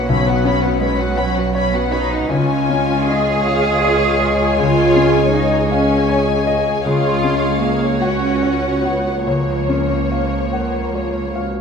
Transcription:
0.00 2.25 B1 medium
0.00 0.12 C#4 soft
0.00 0.10 F#4 soft
0.00 2.14 F#4 medium
0.00 0.31 B4 soft
0.00 0.12 C#5 soft
0.00 2.14 C#5 medium
0.00 0.10 F#5 soft
0.00 0.12 F#5 soft
0.09 2.26 B1 soft
0.09 0.81 B3 medium
0.09 0.27 C#4 medium
0.09 0.25 C#5 medium
0.09 0.27 B5 soft
0.26 0.46 F#4 soft
0.26 0.45 B4 soft
0.26 0.46 F#5 soft
0.45 1.03 C#4 soft
0.45 0.63 C#4 soft
0.45 0.63 C#5 soft
0.45 0.64 B5 soft
0.63 0.81 F#4 soft
0.63 0.81 B4 medium
0.63 0.81 F#5 soft
0.80 1.17 G#3 medium
0.80 0.98 C#4 soft
0.80 1.40 B4 soft
0.80 0.98 C#5 soft
0.80 0.99 B5 soft
0.99 1.18 F#4 soft
0.99 1.17 B4 soft
0.99 1.18 F#5 soft
1.17 1.73 F#3 medium
1.17 1.36 C#4 soft
1.17 1.36 C#5 soft
1.17 1.76 F#5 soft
1.17 1.36 B5 soft
1.36 1.54 F#4 soft
1.36 1.55 B4 soft
1.36 1.54 F#5 soft
1.55 1.72 C#4 medium
1.55 1.72 C#5 soft
1.55 2.14 C#5 soft
1.55 1.72 B5 soft
1.73 1.91 B3 medium
1.73 1.91 F#4 soft
1.73 1.91 B4 soft
1.73 1.92 F#5 soft
1.91 2.10 C#4 soft
1.91 2.29 D#4 medium
1.91 2.30 B4 soft
1.91 2.10 C#5 medium
1.91 2.11 B5 soft
2.10 2.30 F#4 soft
2.10 2.30 B4 soft
2.10 2.31 F#5 soft
2.30 4.54 C#2 medium
2.30 6.81 C#2 medium
2.30 3.09 C#4 medium
2.30 3.42 F4 medium
2.30 6.81 F4 medium
2.30 6.81 C#5 medium
2.30 7.98 D#5 medium
2.30 3.42 G#5 medium
2.70 3.31 C#4 soft
3.09 4.58 G#4 medium
3.09 3.68 D#5 soft
3.46 4.56 F4 medium
3.46 3.82 F5 medium
3.46 4.05 F5 soft
3.83 4.43 C#5 soft
3.83 4.19 F5 medium
4.21 4.81 D#5 soft
4.21 5.69 G#5 medium
4.57 6.81 C#2 medium
4.57 5.31 F4 medium
4.57 5.69 G#4 medium
4.96 5.56 C#4 soft
5.33 5.70 D#4 medium
5.33 5.94 D#5 medium
5.70 6.46 C#4 medium
5.70 7.97 G#4 medium
5.70 6.32 F5 soft
5.70 6.82 G#5 medium
6.09 6.70 C#5 soft
6.47 6.85 D#5 soft
6.84 11.51 C#2 medium
6.84 9.22 C#2 medium
6.84 10.40 C#4 medium
6.84 7.57 F4 medium
6.84 9.21 C#5 medium
6.84 8.01 F5 medium
7.24 7.86 C#4 soft
7.62 8.01 A#3 medium
7.62 8.26 F5 soft
8.01 8.83 C#4 medium
8.01 9.26 F#4 medium
8.01 10.36 C#5 medium
8.01 8.67 F#5 soft
8.01 9.26 F#5 soft
8.43 9.09 C#5 soft
8.83 9.25 B3 medium
8.83 9.52 F#5 soft
9.25 11.60 C#2 soft
9.25 11.50 F3 soft
9.25 11.31 A#3 medium
9.25 11.50 C#5 soft
9.25 11.51 C#5 soft
9.69 10.36 C#4 soft
10.12 10.78 F5 soft
10.53 10.91 A#4 soft
10.53 11.19 F#5 soft
10.95 11.36 F4 soft
10.95 11.60 C#5 soft
11.36 11.60 F#4 soft
11.36 11.60 F5 soft

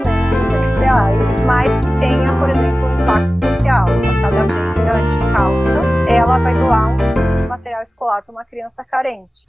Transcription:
0.04 0.42 F1 medium
0.04 0.90 C4 medium
0.04 0.49 E4 medium
0.04 0.32 A4 medium
0.31 0.37 A3 medium
0.31 0.37 E4 medium
0.31 0.37 F4 medium
0.31 0.48 C5 medium
0.31 0.37 C5 medium
0.40 0.52 A3 medium
0.40 0.52 E4 medium
0.40 0.52 F4 soft
0.40 0.52 G4 medium
0.48 0.72 A1 medium
0.48 0.91 E4 medium
0.48 0.91 A4 medium
0.48 0.90 C5 medium
0.76 0.91 G1 medium
0.76 0.87 A3 medium
0.76 0.87 E4 medium
0.76 0.87 F4 medium
0.76 0.87 A4 medium
0.93 1.31 A1 medium
0.93 1.61 A2 medium
0.93 1.79 C#4 medium
0.93 1.79 E4 medium
0.93 1.82 A4 medium
1.20 1.26 A3 medium
1.20 1.26 E4 medium
1.20 1.26 G4 medium
1.20 1.26 C#5 medium
1.29 1.40 A3 medium
1.29 1.41 E4 medium
1.29 1.41 G4 medium
1.29 1.41 E5 medium
1.37 1.61 A#1 medium
1.65 1.80 A1 medium
1.65 1.76 A3 medium
1.65 1.76 E4 medium
1.65 1.76 G4 medium
1.65 1.76 A4 medium
1.82 2.27 D2 loud
1.82 2.50 D3 medium
1.82 2.53 C4 medium
1.82 2.54 F4 medium
1.82 2.24 A4 medium
2.09 2.14 C4 medium
2.09 2.15 F4 medium
2.09 2.15 A4 medium
2.09 2.15 D5 medium
2.18 2.30 C4 medium
2.18 2.30 F4 soft
2.18 2.30 A4 medium
2.18 2.30 C5 medium
2.27 2.50 E2 medium
2.27 2.52 G4 medium
2.53 2.70 D2 medium
2.53 2.64 C4 medium
2.53 3.39 C4 medium
2.53 2.65 F4 medium
2.53 3.40 F4 medium
2.53 2.65 A4 medium
2.53 2.99 A4 medium
2.53 2.65 F5 medium
2.70 3.09 C2 medium
2.98 3.03 C4 medium
2.98 3.04 F4 medium
2.98 3.04 A4 medium
2.98 3.04 D5 medium
3.06 3.18 C4 medium
3.06 3.18 F4 medium
3.06 3.19 A4 medium
3.06 3.19 D5 medium
3.15 3.38 F2 medium
3.42 3.57 A1 medium
3.42 3.53 C4 medium
3.42 3.53 F4 medium
3.42 3.53 A4 medium
3.42 3.54 D5 medium
3.59 3.97 A#1 loud
3.59 4.28 A#2 medium
3.86 3.92 A#3 medium
3.86 3.92 F4 medium
3.86 3.92 A4 medium
3.86 3.93 D5 medium
3.95 4.07 A#3 medium
3.95 4.07 F4 medium
3.95 4.08 D5 medium
4.04 4.28 C2 medium
4.04 4.29 A4 medium
4.31 4.49 D2 medium
4.31 4.42 A#3 medium
4.31 4.42 F4 medium
4.31 4.48 G4 medium
4.31 4.42 A4 medium
4.31 4.42 D5 medium
4.47 4.72 F2 medium
4.47 4.92 D4 medium
4.47 4.92 F4 medium
4.47 4.89 A4 medium
4.75 4.91 E2 medium
4.75 4.81 A#3 medium
4.75 4.81 F4 medium
4.75 4.81 A4 medium
4.75 4.81 E5 medium
4.85 4.96 A#3 medium
4.85 4.96 F4 medium
4.85 4.97 A4 medium
4.85 4.97 E5 medium
4.92 5.16 D2 medium
4.92 5.35 D4 medium
4.92 5.35 F4 medium
4.92 5.37 A#4 loud
5.20 5.35 A#1 medium
5.20 5.31 A#3 medium
5.20 5.31 F4 medium
5.20 5.31 A4 medium
5.20 5.31 F5 medium
5.36 5.76 C2 loud
5.36 6.06 C3 medium
5.36 5.81 E4 medium
5.36 5.81 G4 medium
5.36 5.78 C5 medium
5.65 5.70 A#3 medium
5.65 5.70 E4 medium
5.65 5.71 G4 medium
5.65 5.71 C5 medium
5.74 5.85 A#3 medium
5.74 5.85 E4 medium
5.74 5.85 G4 medium
5.74 5.86 D5 medium
5.81 6.05 E2 medium
5.81 6.25 E4 medium
5.81 6.25 G4 medium
5.81 6.23 C5 medium
6.09 6.24 D2 medium
6.09 6.20 A#3 medium
6.09 6.20 E4 medium
6.09 6.20 G4 medium
6.09 6.21 C5 medium
6.25 6.64 E2 medium
6.25 7.11 E4 medium
6.25 7.11 G4 medium
6.25 6.98 A#4 medium
6.54 6.59 A#3 medium
6.54 6.60 E4 medium
6.54 6.60 G4 medium
6.54 6.60 D5 medium
6.63 6.74 A#3 medium
6.63 6.74 E4 medium
6.63 6.74 G4 medium
6.63 6.75 A#4 medium
6.71 7.09 C2 medium
6.98 7.09 A#3 medium
6.98 7.09 E4 medium
6.98 7.09 G4 medium
6.98 7.09 D5 medium
7.16 7.41 F1 medium
7.16 7.41 F2 medium
7.16 7.41 A3 medium
7.16 7.41 E4 medium
7.16 7.41 F4 medium
7.16 7.41 C5 medium

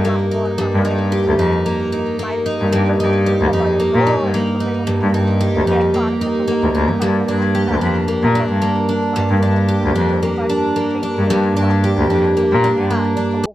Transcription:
0.00 0.57 G2 medium
0.00 0.30 D#4 medium
0.00 1.12 G4 medium
0.05 1.65 A#3 medium
0.31 0.84 D#4 medium
0.58 2.71 G2 medium
0.74 0.84 G2 loud
0.85 1.24 G2 medium
0.85 1.38 D#4 medium
1.12 3.26 G4 medium
1.28 1.37 D2 medium
1.39 1.52 F2 medium
1.39 1.91 D#4 medium
1.66 2.19 A#3 medium
1.92 2.45 D#4 medium
2.19 3.79 A#3 medium
2.46 2.99 D#4 medium
2.61 2.71 G2 medium
2.72 2.96 G2 loud
2.72 4.86 G2 medium
3.00 3.38 G2 medium
3.00 3.52 D#4 medium
3.26 5.40 G4 medium
3.41 3.51 D2 loud
3.53 3.66 F2 medium
3.53 4.05 D#4 medium
3.80 4.33 A#3 medium
3.95 4.17 A#2 loud
4.07 4.59 D#4 medium
4.22 4.32 G2 medium
4.34 5.94 A#3 medium
4.60 5.13 D#4 medium
4.87 7.00 G2 medium
5.03 5.12 G2 loud
5.14 5.52 G2 medium
5.14 5.66 D#4 medium
5.41 7.54 G4 medium
5.56 5.66 D2 loud
5.67 5.80 F2 medium
5.67 6.20 D#4 medium
5.94 6.47 A#3 medium
6.21 6.73 D#4 medium
6.48 8.07 A#3 medium
6.63 6.73 D2 medium
6.74 6.92 D2 medium
6.74 7.07 D#4 medium
6.90 7.00 G2 medium
7.01 7.25 G2 medium
7.01 9.15 G2 medium
7.28 7.66 G2 medium
7.28 7.80 D4 medium
7.55 9.68 G4 medium
7.70 7.80 D2 loud
7.81 7.95 F2 medium
7.81 8.34 D4 medium
8.08 8.61 A#3 medium
8.23 8.46 A#2 loud
8.35 8.87 D4 medium
8.50 8.60 G2 medium
8.62 10.22 A#3 medium
8.89 9.41 D4 medium
9.16 11.29 G2 medium
9.30 9.41 G2 loud
9.42 9.81 G2 medium
9.42 9.94 D4 medium
9.69 11.83 G4 medium
9.84 9.94 D2 loud
9.96 10.09 F2 medium
9.96 10.48 D4 medium
10.23 10.76 A#3 medium
10.49 11.02 D4 medium
10.76 12.36 A#3 medium
11.03 11.55 D4 medium
11.18 11.28 G2 medium
11.30 13.42 G2 medium
11.30 11.53 G2 medium
11.57 11.95 G2 medium
11.57 12.09 D4 medium
11.84 13.46 G4 medium
11.98 12.08 D2 loud
12.10 12.23 F2 medium
12.10 12.63 D4 medium
12.37 12.90 A#3 medium
12.52 12.74 A#2 loud
12.64 13.16 D4 medium
12.79 12.89 G2 loud
12.90 13.46 A#3 medium
13.17 13.46 D4 medium

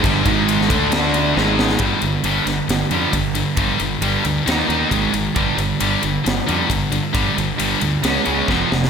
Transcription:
0.04 0.25 G1 loud
0.04 0.26 G2 loud
0.04 0.26 D3 loud
0.04 0.26 G3 loud
0.04 kick medium
0.04 ride loud
0.26 0.67 G#1 loud
0.26 0.70 G#2 medium
0.26 0.70 D#3 medium
0.26 0.70 G#3 medium
0.26 kick loud
0.26 ride medium
0.49 ride loud
0.61 snare soft
0.70 1.33 D2 medium
0.70 1.36 D3 medium
0.70 1.37 A3 medium
0.70 1.37 D4 medium
0.70 kick medium
0.70 ride medium
0.92 snare loud
0.92 ride loud
1.14 ride medium
1.37 1.78 G#1 loud
1.37 1.79 G#2 medium
1.37 1.80 D#3 loud
1.37 1.80 G#3 medium
1.37 snare medium
1.59 snare loud
1.70 snare medium
1.79 1.94 G1 medium
1.79 2.01 G2 medium
1.79 2.01 D3 medium
1.79 2.02 G3 loud
1.79 kick medium
1.79 ride medium
2.02 2.16 G1 medium
2.02 2.23 G2 medium
2.02 2.23 D3 medium
2.02 ride medium
2.24 2.38 G1 medium
2.24 2.45 G2 medium
2.24 2.46 D3 medium
2.24 2.46 G3 medium
2.24 ride medium
2.46 2.60 G1 medium
2.46 2.67 G2 medium
2.46 2.67 D3 medium
2.46 snare soft
2.46 ride medium
2.69 2.83 G1 medium
2.69 2.90 G2 medium
2.69 2.90 D3 medium
2.69 snare medium
2.69 ride medium
2.90 3.05 F2 medium
2.90 3.12 G2 medium
2.90 3.12 D3 loud
2.90 3.13 G3 loud
2.90 ride medium
3.13 3.41 G1 medium
3.13 3.33 G2 medium
3.13 3.34 D3 medium
3.13 kick medium
3.13 ride medium
3.35 3.56 G2 medium
3.35 3.56 D3 medium
3.35 ride medium
3.57 3.71 G1 medium
3.57 3.79 G2 loud
3.57 3.80 D3 loud
3.57 3.80 G3 loud
3.57 kick loud
3.57 ride medium
3.80 3.94 G1 medium
3.80 4.01 G2 medium
3.80 4.01 D3 medium
3.80 ride medium
4.02 4.16 G1 medium
4.02 4.24 G2 medium
4.02 4.24 D3 medium
4.02 4.25 G3 medium
4.02 ride medium
4.25 4.39 D2 medium
4.25 4.45 G2 medium
4.25 4.45 D3 medium
4.25 ride medium
4.47 4.61 D#2 medium
4.47 4.67 D#3 medium
4.47 4.67 A#3 medium
4.47 4.68 D#4 medium
4.47 snare loud
4.47 ride medium
4.68 4.83 D#2 medium
4.68 4.90 D#3 medium
4.68 4.90 A#3 medium
4.68 4.91 D#4 loud
4.68 ride medium
4.91 5.06 G#1 medium
4.91 5.12 G#2 medium
4.91 5.12 D#3 medium
4.91 5.13 G#3 medium
4.91 kick medium
4.91 ride medium
5.13 5.28 G#1 medium
5.13 5.34 G#2 medium
5.13 5.34 D#3 medium
5.13 ride medium
5.36 5.50 G1 medium
5.36 5.57 G2 loud
5.36 5.57 D3 medium
5.36 5.58 G3 loud
5.36 kick loud
5.36 ride medium
5.58 5.72 G1 medium
5.58 5.79 G2 medium
5.58 5.79 D3 medium
5.58 ride medium
5.80 5.95 G1 medium
5.80 6.01 G2 medium
5.80 6.02 D3 medium
5.80 6.02 G3 medium
5.80 ride medium
6.02 6.17 G1 medium
6.02 6.23 G2 medium
6.02 6.23 D3 medium
6.02 ride medium
6.25 6.40 G1 medium
6.25 6.45 G2 medium
6.25 6.45 D3 medium
6.25 snare loud
6.25 ride medium
6.47 6.63 F2 medium
6.47 6.68 G2 medium
6.47 6.69 D3 loud
6.47 6.69 G3 loud
6.47 ride medium
6.70 6.98 G1 medium
6.70 6.90 G2 medium
6.70 6.91 D3 medium
6.70 kick medium
6.70 ride medium
6.92 7.12 G2 medium
6.92 7.12 D3 medium
6.92 ride medium
7.13 7.29 G1 medium
7.13 7.35 G2 loud
7.13 7.35 D3 loud
7.13 7.36 G3 loud
7.13 kick loud
7.13 ride medium
7.37 7.52 G1 loud
7.37 7.57 G2 medium
7.37 7.57 D3 medium
7.37 ride medium
7.58 7.74 G1 medium
7.58 7.80 G2 medium
7.58 7.80 D3 medium
7.58 7.81 G3 medium
7.58 ride medium
7.81 7.96 D2 medium
7.81 8.02 G2 medium
7.81 8.03 D3 medium
7.81 ride medium
8.03 8.18 C#2 medium
8.03 8.25 C#3 medium
8.03 8.25 G#3 medium
8.03 8.26 C#4 medium
8.03 snare medium
8.03 ride medium
8.26 8.41 C#2 medium
8.26 8.47 C#3 medium
8.26 8.48 G#3 medium
8.26 8.48 C#4 medium
8.26 ride medium
8.48 8.63 F1 medium
8.48 8.70 F2 medium
8.48 8.71 C3 medium
8.48 8.71 F3 medium
8.48 kick medium
8.48 snare medium
8.71 8.86 F1 medium
8.71 8.89 F2 medium
8.71 8.89 C3 medium
8.71 snare medium
8.84 snare medium

